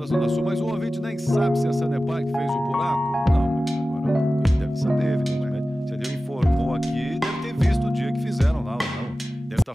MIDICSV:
0, 0, Header, 1, 3, 480
1, 0, Start_track
1, 0, Tempo, 789474
1, 70, Time_signature, 4, 2, 24, 8
1, 5851, End_track
2, 0, Start_track
2, 0, Title_t, "Tine electric piano"
2, 0, Program_c, 0, 4
2, 0, Control_c, 0, 64, 127
2, 0, Note_on_c, 0, 49, 68
2, 0, Note_on_c, 0, 59, 64
2, 0, Note_on_c, 0, 63, 64
2, 0, Note_on_c, 0, 65, 64
2, 0, Note_on_c, 0, 73, 73
2, 62, Note_on_c, 0, 51, 67
2, 65, Note_off_c, 0, 73, 0
2, 68, Note_on_c, 0, 58, 65
2, 73, Note_off_c, 0, 65, 0
2, 73, Note_on_c, 0, 65, 65
2, 77, Control_c, 0, 64, 0
2, 81, Note_off_c, 0, 49, 0
2, 81, Note_on_c, 0, 66, 64
2, 82, Note_off_c, 0, 59, 0
2, 82, Note_off_c, 0, 63, 0
2, 86, Note_on_c, 0, 73, 77
2, 187, Control_c, 0, 64, 127
2, 771, Note_on_c, 0, 49, 69
2, 775, Note_off_c, 0, 58, 0
2, 782, Note_on_c, 0, 58, 61
2, 786, Note_off_c, 0, 51, 0
2, 788, Note_off_c, 0, 65, 0
2, 795, Note_off_c, 0, 66, 0
2, 795, Note_on_c, 0, 65, 62
2, 798, Note_off_c, 0, 73, 0
2, 798, Control_c, 0, 64, 0
2, 808, Note_on_c, 0, 68, 67
2, 821, Note_on_c, 0, 76, 59
2, 855, Note_off_c, 0, 76, 0
2, 860, Note_on_c, 0, 77, 73
2, 899, Control_c, 0, 64, 127
2, 1296, Note_off_c, 0, 77, 0
2, 1425, Note_on_c, 0, 80, 55
2, 1428, Note_on_c, 0, 77, 48
2, 1507, Note_off_c, 0, 80, 0
2, 1509, Note_off_c, 0, 77, 0
2, 1516, Note_on_c, 0, 82, 65
2, 1656, Note_off_c, 0, 82, 0
2, 1666, Note_on_c, 0, 85, 66
2, 1668, Note_on_c, 0, 82, 58
2, 1748, Note_off_c, 0, 85, 0
2, 1749, Note_off_c, 0, 82, 0
2, 1756, Note_on_c, 0, 82, 61
2, 1896, Note_off_c, 0, 82, 0
2, 1909, Note_on_c, 0, 80, 59
2, 1912, Note_on_c, 0, 77, 48
2, 1956, Note_off_c, 0, 49, 0
2, 1962, Note_off_c, 0, 58, 0
2, 1969, Note_off_c, 0, 65, 0
2, 1975, Note_off_c, 0, 68, 0
2, 1981, Note_on_c, 0, 51, 74
2, 1987, Note_on_c, 0, 58, 66
2, 1992, Note_on_c, 0, 61, 67
2, 1996, Control_c, 0, 64, 0
2, 1997, Note_off_c, 0, 77, 0
2, 2000, Note_on_c, 0, 66, 66
2, 2004, Note_on_c, 0, 77, 80
2, 2118, Control_c, 0, 64, 127
2, 2133, Note_off_c, 0, 80, 0
2, 2461, Note_on_c, 0, 50, 72
2, 2465, Note_off_c, 0, 51, 0
2, 2468, Note_off_c, 0, 58, 0
2, 2468, Note_on_c, 0, 57, 65
2, 2471, Note_off_c, 0, 61, 0
2, 2471, Note_off_c, 0, 66, 0
2, 2473, Note_on_c, 0, 60, 66
2, 2477, Note_off_c, 0, 77, 0
2, 2477, Control_c, 0, 64, 0
2, 2479, Note_on_c, 0, 66, 63
2, 2486, Note_on_c, 0, 74, 63
2, 2525, Note_on_c, 0, 76, 78
2, 2527, Note_off_c, 0, 74, 0
2, 2589, Control_c, 0, 64, 127
2, 2928, Note_on_c, 0, 49, 66
2, 2942, Note_on_c, 0, 56, 63
2, 2945, Note_off_c, 0, 50, 0
2, 2949, Note_off_c, 0, 57, 0
2, 2951, Note_off_c, 0, 60, 0
2, 2953, Note_on_c, 0, 59, 67
2, 2954, Note_off_c, 0, 66, 0
2, 2957, Control_c, 0, 64, 0
2, 2965, Note_on_c, 0, 65, 65
2, 2977, Note_off_c, 0, 76, 0
2, 2979, Note_on_c, 0, 75, 76
2, 3062, Control_c, 0, 64, 127
2, 3880, Note_off_c, 0, 49, 0
2, 3886, Note_off_c, 0, 56, 0
2, 3892, Note_off_c, 0, 59, 0
2, 3898, Note_off_c, 0, 65, 0
2, 3902, Note_on_c, 0, 51, 75
2, 3905, Note_off_c, 0, 75, 0
2, 3907, Note_on_c, 0, 58, 69
2, 3912, Note_on_c, 0, 61, 67
2, 3917, Control_c, 0, 64, 0
2, 3919, Note_on_c, 0, 66, 64
2, 3926, Note_on_c, 0, 77, 82
2, 4007, Control_c, 0, 64, 127
2, 4606, Note_on_c, 0, 49, 72
2, 4619, Note_on_c, 0, 56, 68
2, 4625, Note_off_c, 0, 58, 0
2, 4626, Note_off_c, 0, 51, 0
2, 4631, Note_off_c, 0, 61, 0
2, 4632, Note_on_c, 0, 58, 67
2, 4634, Note_off_c, 0, 66, 0
2, 4638, Note_off_c, 0, 77, 0
2, 4638, Control_c, 0, 64, 0
2, 4644, Note_on_c, 0, 65, 61
2, 4657, Note_on_c, 0, 77, 77
2, 4761, Control_c, 0, 64, 127
2, 5794, Note_off_c, 0, 49, 0
2, 5800, Note_off_c, 0, 56, 0
2, 5807, Note_off_c, 0, 58, 0
2, 5813, Note_off_c, 0, 65, 0
2, 5819, Note_off_c, 0, 77, 0
2, 5820, Note_on_c, 0, 51, 63
2, 5825, Note_on_c, 0, 58, 61
2, 5836, Control_c, 0, 64, 0
2, 5851, Note_off_c, 0, 51, 0
2, 5851, Note_off_c, 0, 58, 0
2, 5851, End_track
3, 0, Start_track
3, 0, Title_t, "Drums"
3, 1989, Note_on_c, 9, 36, 98
3, 2049, Note_off_c, 9, 36, 0
3, 2232, Note_on_c, 9, 42, 65
3, 2293, Note_off_c, 9, 42, 0
3, 2707, Note_on_c, 9, 36, 80
3, 2717, Note_on_c, 9, 42, 48
3, 2768, Note_off_c, 9, 36, 0
3, 2778, Note_off_c, 9, 42, 0
3, 3199, Note_on_c, 9, 42, 55
3, 3260, Note_off_c, 9, 42, 0
3, 3675, Note_on_c, 9, 42, 66
3, 3735, Note_off_c, 9, 42, 0
3, 3907, Note_on_c, 9, 36, 92
3, 3968, Note_off_c, 9, 36, 0
3, 4152, Note_on_c, 9, 42, 63
3, 4213, Note_off_c, 9, 42, 0
3, 4392, Note_on_c, 9, 37, 105
3, 4453, Note_off_c, 9, 37, 0
3, 4629, Note_on_c, 9, 36, 96
3, 4640, Note_on_c, 9, 42, 49
3, 4690, Note_off_c, 9, 36, 0
3, 4701, Note_off_c, 9, 42, 0
3, 5111, Note_on_c, 9, 36, 79
3, 5116, Note_on_c, 9, 42, 55
3, 5172, Note_off_c, 9, 36, 0
3, 5177, Note_off_c, 9, 42, 0
3, 5352, Note_on_c, 9, 37, 103
3, 5413, Note_off_c, 9, 37, 0
3, 5593, Note_on_c, 9, 42, 66
3, 5653, Note_off_c, 9, 42, 0
3, 5824, Note_on_c, 9, 82, 70
3, 5827, Note_on_c, 9, 36, 113
3, 5851, Note_off_c, 9, 36, 0
3, 5851, Note_off_c, 9, 82, 0
3, 5851, End_track
0, 0, End_of_file